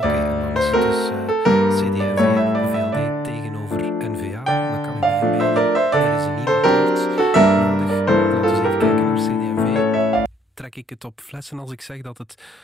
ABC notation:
X:1
M:2/4
L:1/16
Q:1/4=82
K:Dm
V:1 name="Grand piano"
d3 c B3 A | B3 d ^c e d e | d4 z4 | [dg]3 [df]2 [ce] [Bd] [ce] |
[Ad]3 [Ac] [GB]3 [^FA] | [Be]3 [Bd] [Ac]2 [FA] [GB] | [EA]4- [EA] [A^c] [ce] [df] |]
V:2 name="Grand piano"
D,,4 [A,C^F]4 | [G,,G,B,G]4 [A,,G,A,E]4 | D,4 [F,A,D]4 | D,4 [F,A,D]4 |
D,4 [^F,CD]4 | [G,,G,B,D]4 [G,,E,B,E]4 | [A,,E,A,D]4 [A,,E,A,^C]4 |]